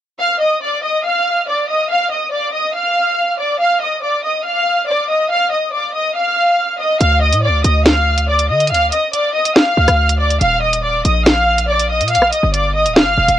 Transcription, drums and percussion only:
7.01 closed hi-hat
7.33 closed hi-hat
7.64 closed hi-hat
7.86 snare, closed hi-hat
8.18 closed hi-hat
8.39 closed hi-hat
8.60 closed hi-hat
8.67 closed hi-hat
8.74 closed hi-hat
8.92 closed hi-hat
9.13 closed hi-hat
9.45 closed hi-hat
9.56 snare
9.88 cross-stick, closed hi-hat
10.09 closed hi-hat
10.30 closed hi-hat
10.41 closed hi-hat
10.73 closed hi-hat
11.05 closed hi-hat
11.26 snare, closed hi-hat
11.58 closed hi-hat
11.79 closed hi-hat
12.01 closed hi-hat
12.08 closed hi-hat
12.15 closed hi-hat
12.22 cross-stick
12.33 closed hi-hat
12.54 closed hi-hat
12.86 closed hi-hat
12.96 snare
13.28 closed hi-hat

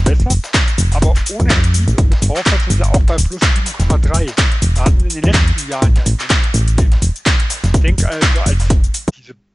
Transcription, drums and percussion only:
0.06 kick, closed hi-hat, shaker
0.20 closed hi-hat
0.30 closed hi-hat, open hi-hat, shaker
0.44 snare, shaker
0.54 kick, snare, clap, closed hi-hat, shaker
0.68 closed hi-hat, shaker
0.78 closed hi-hat, open hi-hat, shaker
0.92 snare, open hi-hat, shaker
1.02 kick, closed hi-hat, shaker
1.16 clap, closed hi-hat, shaker
1.26 closed hi-hat, open hi-hat, shaker
1.40 kick, closed hi-hat, shaker
1.50 kick, snare, clap, closed hi-hat, shaker
1.64 closed hi-hat, shaker
1.74 open hi-hat, shaker
1.88 closed hi-hat, shaker
1.98 kick, closed hi-hat, shaker
2.12 snare, closed hi-hat
2.22 closed hi-hat, open hi-hat, shaker
2.36 clap, closed hi-hat, shaker
2.46 kick, snare, clap, closed hi-hat, shaker
2.60 closed hi-hat
2.70 closed hi-hat, open hi-hat, shaker
2.84 closed hi-hat, shaker
2.94 kick, closed hi-hat, shaker
3.08 snare, closed hi-hat
3.18 closed hi-hat, open hi-hat, shaker
3.32 closed hi-hat, shaker
3.42 kick, snare, clap, closed hi-hat, shaker
3.56 closed hi-hat
3.66 snare, closed hi-hat, open hi-hat, shaker
3.80 snare, closed hi-hat, shaker
3.90 kick, closed hi-hat, shaker
4.04 closed hi-hat
4.14 closed hi-hat, open hi-hat, shaker
4.28 snare, shaker
4.38 kick, snare, clap, closed hi-hat, shaker
4.52 closed hi-hat
4.62 closed hi-hat, open hi-hat, shaker
4.76 snare, open hi-hat, shaker
4.86 kick, closed hi-hat, shaker
5.00 closed hi-hat
5.10 closed hi-hat, open hi-hat, shaker
5.24 kick, closed hi-hat, shaker
5.34 kick, snare, clap, closed hi-hat, shaker
5.48 closed hi-hat
5.58 closed hi-hat, open hi-hat, shaker
5.72 snare, closed hi-hat, shaker
5.82 kick, closed hi-hat, shaker
5.96 snare, closed hi-hat
6.06 closed hi-hat, open hi-hat, shaker
6.20 clap, closed hi-hat, shaker
6.30 kick, snare, clap, closed hi-hat, shaker
6.44 closed hi-hat
6.54 closed hi-hat, open hi-hat, shaker
6.68 closed hi-hat, shaker
6.78 kick, closed hi-hat, shaker
6.92 snare, closed hi-hat
7.02 closed hi-hat, open hi-hat, shaker
7.16 closed hi-hat, shaker
7.26 kick, snare, clap, closed hi-hat, shaker
7.40 closed hi-hat
7.50 snare, closed hi-hat, open hi-hat, shaker
7.64 snare, closed hi-hat, shaker
7.74 kick, closed hi-hat, shaker
7.88 closed hi-hat
7.98 closed hi-hat, open hi-hat, shaker
8.12 snare, shaker
8.22 kick, snare, clap, closed hi-hat, shaker
8.36 closed hi-hat
8.46 closed hi-hat, open hi-hat, shaker
8.60 snare, open hi-hat, shaker
8.70 kick, closed hi-hat, shaker
8.84 closed hi-hat, shaker
8.94 closed hi-hat, open hi-hat, shaker
9.08 kick, closed hi-hat, shaker

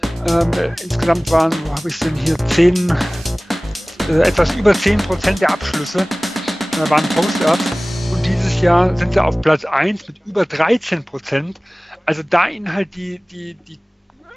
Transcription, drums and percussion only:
0.03 kick, snare, closed hi-hat
0.16 closed hi-hat
0.28 closed hi-hat, open hi-hat
0.41 closed hi-hat
0.53 kick, snare, closed hi-hat
0.78 closed hi-hat, open hi-hat
0.90 closed hi-hat
1.02 kick, snare, closed hi-hat
1.15 snare, closed hi-hat
1.27 closed hi-hat, open hi-hat
1.40 closed hi-hat
1.51 kick, snare, closed hi-hat
1.64 snare
1.77 closed hi-hat, open hi-hat
1.90 closed hi-hat
2.02 kick, snare, closed hi-hat
2.15 closed hi-hat
2.26 closed hi-hat, open hi-hat
2.39 closed hi-hat
2.51 kick, snare, closed hi-hat
2.75 closed hi-hat, open hi-hat
2.89 closed hi-hat
3.01 kick, snare, closed hi-hat, open hi-hat
3.13 snare, closed hi-hat
3.25 closed hi-hat, open hi-hat
3.38 snare, closed hi-hat
3.50 kick, snare, closed hi-hat
3.63 snare
3.75 closed hi-hat, open hi-hat
3.87 snare, closed hi-hat
4.00 kick, snare, closed hi-hat
4.13 closed hi-hat
4.25 snare, closed hi-hat, open hi-hat
4.38 closed hi-hat
4.49 kick, snare, closed hi-hat
4.74 snare, closed hi-hat, open hi-hat
4.87 closed hi-hat
4.99 kick, snare, closed hi-hat
5.12 snare, closed hi-hat
5.24 snare, closed hi-hat, open hi-hat
5.37 closed hi-hat
5.48 kick, snare, closed hi-hat
5.61 snare
5.74 snare, closed hi-hat, open hi-hat
5.86 closed hi-hat
5.98 kick, snare, closed hi-hat
6.11 snare, closed hi-hat
6.23 snare, open hi-hat
6.36 snare, closed hi-hat
6.48 kick, snare, closed hi-hat
6.61 snare
6.73 snare, open hi-hat
6.86 snare, closed hi-hat
6.97 kick, snare, closed hi-hat
7.04 snare
7.10 snare, closed hi-hat
7.16 snare
7.22 snare, open hi-hat
7.29 snare
7.35 snare, closed hi-hat
7.41 snare
7.47 kick, snare, closed hi-hat
7.54 snare
7.60 snare
7.66 snare
7.72 kick, crash

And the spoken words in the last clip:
Ähm, insgesamt waren, wo habe ich es denn hier, zehn, äh, etwas über 10 Prozent der Abschlüsse äh, waren Post-Ups. Und dieses Jahr sind sie auf Platz 1 mit über 13 Prozent. Also da ihnen halt die, die, die